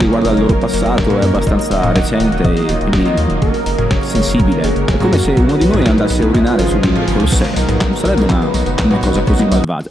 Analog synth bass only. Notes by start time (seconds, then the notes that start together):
0.01 F#1
0.25 F#1
0.37 F#1
0.49 F#1
0.74 F#1
0.86 F#1
0.98 F#1
1.23 F#2
1.35 F#1
1.47 D#1
1.71 D#1
1.83 D#1
1.96 D#1
2.20 D#1
2.32 D#1
2.44 D#1
2.69 D#1
2.81 D#1
2.93 D#1
3.18 D#2
3.30 D#1
3.42 F#1
3.66 F#1
3.79 F#1
3.91 F#1
4.15 F#1
4.27 F#1
4.40 F#1
4.64 F#1
4.76 F#1
4.88 F#1
5.13 F#2
5.25 F#1
5.37 B1
5.62 B1
5.74 B1
5.86 B1
6.10 B1
6.22 B1
6.35 C#2
6.59 G#1
6.71 G#1
6.83 C#2
7.08 G#1
7.20 C#2
7.32 B1
7.56 B1
7.69 B1
7.81 B1
8.05 B1
8.18 B1
8.30 B1
8.54 B1
8.66 F#1
8.79 B1
9.03 B1
9.15 F#1
9.27 B1
9.52 B1